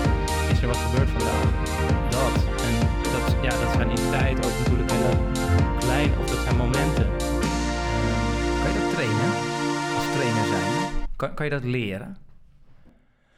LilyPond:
<<
  \new Staff \with { instrumentName = "Analog synth pad" } { \time 4/4 \key bes \major \tempo 4 = 130 << { <bes' ees'' ees'''>1 | <bes' d'' d'''>1 | <a' c'' c'''>1 | <bes' d'' d'''>1 |
<bes d' f' d'' f''>1~ | <bes d' f' d'' f''>1 | } \\ { g''1 | f''1~ | f''1~ | f''1 |
r1 | r1 | } >> }
  \new Staff \with { instrumentName = "Supersaw synth" } { \time 4/4 \key bes \major <ees' g' bes'>8 <ees' g' bes'>8 r16 <ees' g' bes'>16 r8 <ees' g' bes'>8 r16 <ees' g' c''>4 <ees' g' bes'>16 | <d' f' bes'>8 <d' f' bes'>8 r16 <d' f' g'>16 r8 <d' f' bes'>8 r16 <d' f' c''>4 <d' f' bes'>16 | <c' f' a'>8 <c' f' a'>8 r16 <c' f' g'>16 r8 <c' f' a'>8 r16 <c' f' c''>4 <c' f' a'>16 | <d' f' bes'>8 <d' f' bes'>8 r16 <d' f' g'>16 r8 <d' f' bes'>8 <d' f' g'>16 r8 <d' f' d''>8. |
<d' f' bes'>1~ | <d' f' bes'>1 | }
  \new Staff \with { instrumentName = "Grand piano" } { \time 4/4 \key bes \major <g bes ees' bes'>2~ <g bes ees' bes'>8 <g bes ees' bes'>4. | <f bes d' bes'>2~ <f bes d' bes'>8 <f bes d' bes'>4. | <f a c' a'>2~ <f a c' a'>8 <f a c' a'>4. | <f bes d' bes'>2~ <f bes d' bes'>8 <f bes d' bes'>4. |
<f bes d' bes'>1~ | <f bes d' bes'>1 | }
  \new Staff \with { instrumentName = "Sub bass" } { \clef bass \time 4/4 \key bes \major ees,8 ees,8. ees,8. ees,8. ees,4 ees,16 | bes,,8 bes,,8. bes,,8. bes,,8. bes,,4 bes,,16 | f,,8 f,,8. f,,8. f,,8. f,,4 f,16 | bes,,8 bes,,8. bes,,8. bes,,8 bes,,8. bes,,8. |
bes,,2. r4 | r1 | }
  \new DrumStaff \with { instrumentName = "Drums" } \drummode { \time 4/4 bd8 hho8 bd8 hho8 bd8 hho8 bd8 hho8 | bd8 hho8 bd8 hho8 bd8 hho8 bd8 hho8 | bd8 hho8 bd8 hho8 bd8 hho8 bd8 hho8 | bd8 hho8 bd8 hho8 bd8 hho8 bd8 hho8 |
<cymc sn>4 r4 r4 r4 | r4 r4 r4 r4 | }
>>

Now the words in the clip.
is er wat gebeurd vandaag? Dat. En dat, ja, dat zijn in tijd ook natuurlijk hele kleine, of dat zijn momenten. Um, kan je dat trainen? Ja. Als trainer zijn? Kan, kan je dat leren?